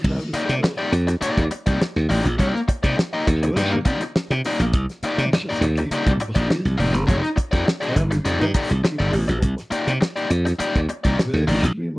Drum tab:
CC |x---------------|----------------|----------------|----------------|
HH |-xxx--xxxxxx--ox|x-xx--xxx-xx-xox|xxxx--xxxxxx-xox|xxxx-xxxxxxx--ox|
SD |-o--o--o---ooo-o|-o--o------ooooo|-o--o------ooo-o|-o--o--o---ooooo|
BD |o--------o-o----|o-oo--o---o-----|o--------o-o----|o-oo--o---o-----|

CC |----------------|
HH |xxxx-xxxxxxx--ox|
SD |-o--o--o---ooo-o|
BD |o--------o-o----|